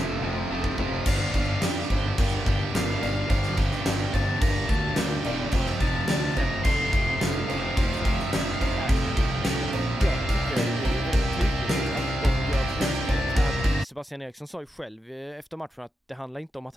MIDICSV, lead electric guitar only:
0, 0, Header, 1, 2, 480
1, 0, Start_track
1, 0, Key_signature, -2, "minor"
1, 0, Tempo, 559180
1, 916, Time_signature, 4, 2, 24, 8
1, 11887, End_track
2, 0, Start_track
2, 0, Title_t, "Lead electric guitar"
2, 0, Program_c, 0, 29
2, 921, Note_on_c, 0, 77, 86
2, 991, Note_off_c, 0, 77, 0
2, 995, Note_on_c, 0, 77, 61
2, 1059, Note_off_c, 0, 77, 0
2, 1063, Note_on_c, 0, 77, 77
2, 1133, Note_off_c, 0, 77, 0
2, 1136, Note_on_c, 0, 77, 66
2, 1200, Note_off_c, 0, 77, 0
2, 1203, Note_on_c, 0, 77, 75
2, 1273, Note_off_c, 0, 77, 0
2, 1277, Note_on_c, 0, 77, 63
2, 1332, Note_off_c, 0, 77, 0
2, 1335, Note_on_c, 0, 77, 67
2, 1397, Note_off_c, 0, 77, 0
2, 1401, Note_on_c, 0, 79, 91
2, 1632, Note_off_c, 0, 79, 0
2, 1642, Note_on_c, 0, 79, 84
2, 1871, Note_off_c, 0, 79, 0
2, 1881, Note_on_c, 0, 79, 97
2, 2101, Note_off_c, 0, 79, 0
2, 2117, Note_on_c, 0, 79, 84
2, 2357, Note_off_c, 0, 79, 0
2, 2361, Note_on_c, 0, 77, 87
2, 2427, Note_off_c, 0, 77, 0
2, 2432, Note_on_c, 0, 77, 67
2, 2497, Note_off_c, 0, 77, 0
2, 2501, Note_on_c, 0, 77, 78
2, 2552, Note_off_c, 0, 77, 0
2, 2556, Note_on_c, 0, 77, 74
2, 2618, Note_off_c, 0, 77, 0
2, 2621, Note_on_c, 0, 77, 84
2, 2688, Note_off_c, 0, 77, 0
2, 2695, Note_on_c, 0, 77, 69
2, 2749, Note_off_c, 0, 77, 0
2, 2753, Note_on_c, 0, 77, 74
2, 2820, Note_off_c, 0, 77, 0
2, 2838, Note_on_c, 0, 77, 98
2, 3059, Note_off_c, 0, 77, 0
2, 3084, Note_on_c, 0, 79, 115
2, 3141, Note_off_c, 0, 79, 0
2, 3145, Note_on_c, 0, 79, 88
2, 3205, Note_off_c, 0, 79, 0
2, 3208, Note_on_c, 0, 79, 98
2, 3271, Note_off_c, 0, 79, 0
2, 3276, Note_on_c, 0, 79, 85
2, 3331, Note_off_c, 0, 79, 0
2, 3334, Note_on_c, 0, 79, 100
2, 3389, Note_off_c, 0, 79, 0
2, 3392, Note_on_c, 0, 79, 82
2, 3455, Note_off_c, 0, 79, 0
2, 3464, Note_on_c, 0, 79, 95
2, 3527, Note_off_c, 0, 79, 0
2, 3550, Note_on_c, 0, 81, 97
2, 3783, Note_off_c, 0, 81, 0
2, 3787, Note_on_c, 0, 82, 114
2, 4025, Note_off_c, 0, 82, 0
2, 4028, Note_on_c, 0, 81, 97
2, 4277, Note_off_c, 0, 81, 0
2, 4278, Note_on_c, 0, 79, 100
2, 4344, Note_off_c, 0, 79, 0
2, 4351, Note_on_c, 0, 79, 82
2, 4405, Note_off_c, 0, 79, 0
2, 4409, Note_on_c, 0, 79, 97
2, 4472, Note_off_c, 0, 79, 0
2, 4475, Note_on_c, 0, 79, 90
2, 4535, Note_off_c, 0, 79, 0
2, 4538, Note_on_c, 0, 79, 93
2, 4593, Note_off_c, 0, 79, 0
2, 4597, Note_on_c, 0, 79, 83
2, 4662, Note_off_c, 0, 79, 0
2, 4665, Note_on_c, 0, 79, 84
2, 4730, Note_off_c, 0, 79, 0
2, 4746, Note_on_c, 0, 79, 105
2, 4983, Note_on_c, 0, 81, 113
2, 4995, Note_off_c, 0, 79, 0
2, 5037, Note_off_c, 0, 81, 0
2, 5040, Note_on_c, 0, 81, 87
2, 5103, Note_off_c, 0, 81, 0
2, 5107, Note_on_c, 0, 81, 96
2, 5166, Note_off_c, 0, 81, 0
2, 5169, Note_on_c, 0, 81, 84
2, 5230, Note_off_c, 0, 81, 0
2, 5234, Note_on_c, 0, 81, 107
2, 5292, Note_off_c, 0, 81, 0
2, 5296, Note_on_c, 0, 81, 89
2, 5352, Note_off_c, 0, 81, 0
2, 5355, Note_on_c, 0, 81, 94
2, 5417, Note_off_c, 0, 81, 0
2, 5424, Note_on_c, 0, 81, 76
2, 5473, Note_off_c, 0, 81, 0
2, 5476, Note_on_c, 0, 82, 101
2, 5691, Note_off_c, 0, 82, 0
2, 5694, Note_on_c, 0, 84, 97
2, 5749, Note_off_c, 0, 84, 0
2, 5752, Note_on_c, 0, 84, 81
2, 5812, Note_off_c, 0, 84, 0
2, 5816, Note_on_c, 0, 84, 96
2, 5879, Note_off_c, 0, 84, 0
2, 5886, Note_on_c, 0, 84, 80
2, 5938, Note_off_c, 0, 84, 0
2, 5942, Note_on_c, 0, 84, 95
2, 6003, Note_off_c, 0, 84, 0
2, 6006, Note_on_c, 0, 84, 83
2, 6063, Note_off_c, 0, 84, 0
2, 6066, Note_on_c, 0, 84, 89
2, 6129, Note_off_c, 0, 84, 0
2, 6139, Note_on_c, 0, 84, 73
2, 6182, Note_on_c, 0, 77, 108
2, 6202, Note_off_c, 0, 84, 0
2, 6241, Note_off_c, 0, 77, 0
2, 6245, Note_on_c, 0, 77, 81
2, 6311, Note_off_c, 0, 77, 0
2, 6317, Note_on_c, 0, 77, 93
2, 6384, Note_off_c, 0, 77, 0
2, 6387, Note_on_c, 0, 77, 81
2, 6442, Note_off_c, 0, 77, 0
2, 6445, Note_on_c, 0, 77, 97
2, 6511, Note_off_c, 0, 77, 0
2, 6514, Note_on_c, 0, 77, 86
2, 6578, Note_off_c, 0, 77, 0
2, 6582, Note_on_c, 0, 77, 92
2, 6648, Note_off_c, 0, 77, 0
2, 6658, Note_on_c, 0, 77, 98
2, 6716, Note_off_c, 0, 77, 0
2, 6720, Note_on_c, 0, 77, 84
2, 6787, Note_off_c, 0, 77, 0
2, 6800, Note_on_c, 0, 77, 96
2, 6852, Note_off_c, 0, 77, 0
2, 6855, Note_on_c, 0, 77, 76
2, 6920, Note_off_c, 0, 77, 0
2, 6923, Note_on_c, 0, 77, 82
2, 6985, Note_off_c, 0, 77, 0
2, 6988, Note_on_c, 0, 76, 98
2, 7054, Note_off_c, 0, 76, 0
2, 7063, Note_on_c, 0, 76, 76
2, 7119, Note_off_c, 0, 76, 0
2, 7122, Note_on_c, 0, 76, 82
2, 7185, Note_off_c, 0, 76, 0
2, 7189, Note_on_c, 0, 76, 77
2, 7249, Note_off_c, 0, 76, 0
2, 7252, Note_on_c, 0, 76, 81
2, 7309, Note_off_c, 0, 76, 0
2, 7312, Note_on_c, 0, 77, 102
2, 7377, Note_off_c, 0, 77, 0
2, 7380, Note_on_c, 0, 77, 76
2, 7435, Note_off_c, 0, 77, 0
2, 7438, Note_on_c, 0, 77, 95
2, 7501, Note_off_c, 0, 77, 0
2, 7504, Note_on_c, 0, 77, 75
2, 7570, Note_off_c, 0, 77, 0
2, 7574, Note_on_c, 0, 77, 78
2, 7620, Note_off_c, 0, 77, 0
2, 7623, Note_on_c, 0, 79, 93
2, 7692, Note_off_c, 0, 79, 0
2, 7698, Note_on_c, 0, 79, 64
2, 7752, Note_off_c, 0, 79, 0
2, 7755, Note_on_c, 0, 79, 76
2, 7824, Note_off_c, 0, 79, 0
2, 7833, Note_on_c, 0, 79, 69
2, 7901, Note_off_c, 0, 79, 0
2, 7904, Note_on_c, 0, 79, 84
2, 7966, Note_off_c, 0, 79, 0
2, 7969, Note_on_c, 0, 79, 67
2, 8028, Note_off_c, 0, 79, 0
2, 8031, Note_on_c, 0, 79, 75
2, 8100, Note_off_c, 0, 79, 0
2, 8109, Note_on_c, 0, 79, 67
2, 8178, Note_off_c, 0, 79, 0
2, 8186, Note_on_c, 0, 79, 74
2, 8242, Note_off_c, 0, 79, 0
2, 8246, Note_on_c, 0, 79, 60
2, 8315, Note_off_c, 0, 79, 0
2, 8590, Note_on_c, 0, 77, 83
2, 8639, Note_off_c, 0, 77, 0
2, 8643, Note_on_c, 0, 77, 66
2, 8705, Note_off_c, 0, 77, 0
2, 8716, Note_on_c, 0, 77, 85
2, 8772, Note_off_c, 0, 77, 0
2, 8776, Note_on_c, 0, 77, 69
2, 8838, Note_off_c, 0, 77, 0
2, 8841, Note_on_c, 0, 77, 87
2, 8898, Note_off_c, 0, 77, 0
2, 8901, Note_on_c, 0, 77, 72
2, 8961, Note_off_c, 0, 77, 0
2, 8965, Note_on_c, 0, 77, 79
2, 9026, Note_off_c, 0, 77, 0
2, 9029, Note_on_c, 0, 77, 65
2, 9075, Note_off_c, 0, 77, 0
2, 9079, Note_on_c, 0, 79, 90
2, 9144, Note_off_c, 0, 79, 0
2, 9147, Note_on_c, 0, 79, 63
2, 9210, Note_off_c, 0, 79, 0
2, 9213, Note_on_c, 0, 79, 75
2, 9273, Note_off_c, 0, 79, 0
2, 9276, Note_on_c, 0, 79, 68
2, 9336, Note_off_c, 0, 79, 0
2, 9339, Note_on_c, 0, 79, 75
2, 9406, Note_off_c, 0, 79, 0
2, 9416, Note_on_c, 0, 79, 62
2, 9472, Note_off_c, 0, 79, 0
2, 9475, Note_on_c, 0, 79, 70
2, 9542, Note_off_c, 0, 79, 0
2, 9554, Note_on_c, 0, 79, 99
2, 9624, Note_off_c, 0, 79, 0
2, 9631, Note_on_c, 0, 79, 76
2, 9689, Note_off_c, 0, 79, 0
2, 9692, Note_on_c, 0, 79, 93
2, 9762, Note_off_c, 0, 79, 0
2, 9766, Note_on_c, 0, 79, 79
2, 9833, Note_off_c, 0, 79, 0
2, 9836, Note_on_c, 0, 79, 93
2, 9900, Note_off_c, 0, 79, 0
2, 9904, Note_on_c, 0, 79, 76
2, 9975, Note_off_c, 0, 79, 0
2, 9980, Note_on_c, 0, 79, 81
2, 10037, Note_off_c, 0, 79, 0
2, 10040, Note_on_c, 0, 77, 95
2, 10107, Note_off_c, 0, 77, 0
2, 10117, Note_on_c, 0, 77, 72
2, 10168, Note_off_c, 0, 77, 0
2, 10172, Note_on_c, 0, 77, 83
2, 10231, Note_off_c, 0, 77, 0
2, 10235, Note_on_c, 0, 77, 75
2, 10298, Note_off_c, 0, 77, 0
2, 10302, Note_on_c, 0, 77, 90
2, 10363, Note_off_c, 0, 77, 0
2, 10367, Note_on_c, 0, 77, 75
2, 10434, Note_off_c, 0, 77, 0
2, 10441, Note_on_c, 0, 77, 71
2, 10508, Note_off_c, 0, 77, 0
2, 10522, Note_on_c, 0, 77, 100
2, 10742, Note_off_c, 0, 77, 0
2, 10759, Note_on_c, 0, 79, 99
2, 10826, Note_off_c, 0, 79, 0
2, 10830, Note_on_c, 0, 79, 68
2, 10893, Note_off_c, 0, 79, 0
2, 10896, Note_on_c, 0, 79, 88
2, 10966, Note_off_c, 0, 79, 0
2, 10969, Note_on_c, 0, 79, 79
2, 11037, Note_off_c, 0, 79, 0
2, 11040, Note_on_c, 0, 79, 86
2, 11106, Note_off_c, 0, 79, 0
2, 11109, Note_on_c, 0, 79, 77
2, 11180, Note_off_c, 0, 79, 0
2, 11194, Note_on_c, 0, 79, 81
2, 11242, Note_on_c, 0, 81, 88
2, 11264, Note_off_c, 0, 79, 0
2, 11468, Note_off_c, 0, 81, 0
2, 11471, Note_on_c, 0, 82, 126
2, 11528, Note_off_c, 0, 82, 0
2, 11531, Note_on_c, 0, 82, 83
2, 11593, Note_off_c, 0, 82, 0
2, 11598, Note_on_c, 0, 82, 100
2, 11654, Note_off_c, 0, 82, 0
2, 11657, Note_on_c, 0, 82, 91
2, 11718, Note_off_c, 0, 82, 0
2, 11721, Note_on_c, 0, 82, 113
2, 11783, Note_off_c, 0, 82, 0
2, 11787, Note_on_c, 0, 82, 91
2, 11838, Note_off_c, 0, 82, 0
2, 11842, Note_on_c, 0, 82, 107
2, 11887, Note_off_c, 0, 82, 0
2, 11887, End_track
0, 0, End_of_file